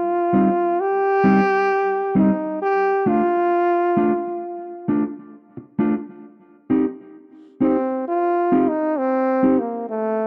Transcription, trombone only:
0.00 0.82 F4 loud
0.80 2.16 G4 loud
2.18 2.59 D#4 medium
2.62 3.10 G4 loud
3.09 4.89 F4 loud
7.62 8.04 C4 medium
8.08 8.70 F4 loud
8.68 9.00 D#4 loud
8.98 9.61 C4 loud
9.59 9.89 A#3 medium
9.90 10.27 A3 loud

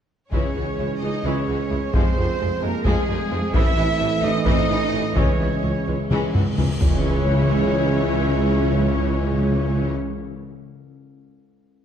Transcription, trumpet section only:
0.33 0.98 C#5 medium
1.03 1.25 D#5 medium
1.25 1.94 C#5 medium
1.94 2.62 C5 medium
2.63 2.85 A#4 medium
2.85 3.54 G#4 medium
3.54 4.22 E5 loud
4.23 4.45 D#5 medium
4.46 5.15 D#5 loud
5.17 6.11 C#5 medium
6.81 9.91 C#5 medium

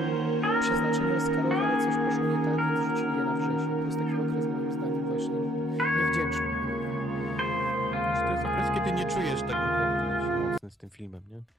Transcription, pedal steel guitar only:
0.00 0.46 C5 medium
0.43 1.54 A#4 medium
1.51 2.61 G#4 medium
2.58 4.15 A#4 medium
5.80 7.36 C#5 medium
7.39 7.95 C5 medium
7.93 8.44 F4 medium
8.45 9.52 G#4 medium
9.53 10.58 F4 medium

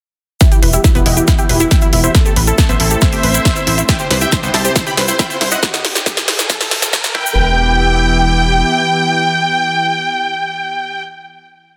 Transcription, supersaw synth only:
0.41 0.48 G4 medium
0.41 0.48 E5 loud
0.52 0.59 E4 medium
0.63 0.70 E4 medium
0.73 0.81 G4 medium
0.73 0.81 E5 medium
0.84 0.92 E4 medium
0.95 1.03 E4 medium
1.06 1.13 D#5 medium
1.06 1.13 F#5 medium
1.17 1.24 E4 medium
1.28 1.35 E4 medium
1.38 1.46 E5 medium
1.38 1.46 G5 medium
1.49 1.57 E4 medium
1.60 1.68 E4 medium
1.71 1.79 E5 medium
1.71 1.79 G5 medium
1.82 1.89 E4 medium
1.93 2.00 E4 medium
2.04 2.11 C5 medium
2.04 2.11 E5 medium
2.14 2.22 A4 medium
2.25 2.33 A4 medium
2.47 2.55 A4 medium
2.58 2.66 A4 medium
2.69 2.77 C5 medium
2.69 2.77 E5 medium
2.80 2.87 A4 medium
2.91 2.98 A4 medium
3.02 3.80 C5 medium
3.02 3.80 E5 loud
3.89 3.96 E5 medium
3.89 3.96 G5 loud
4.00 4.07 C5 medium
4.10 4.18 C5 medium
4.21 4.29 E5 medium
4.21 4.29 G5 medium
4.32 4.40 C5 medium
4.43 4.51 C5 medium
4.54 4.61 C5 medium
4.54 4.62 A5 medium
4.65 4.72 C5 medium
4.76 4.83 C5 medium
4.87 4.94 G5 medium
4.87 4.94 B5 medium
4.97 5.05 C5 medium
5.08 5.16 C5 medium
5.19 5.27 G5 medium
5.19 5.27 B5 medium
5.30 5.37 C5 medium
5.41 5.48 C5 medium
5.52 5.59 D#5 medium
5.52 5.59 F#5 medium
7.15 11.03 G5 loud

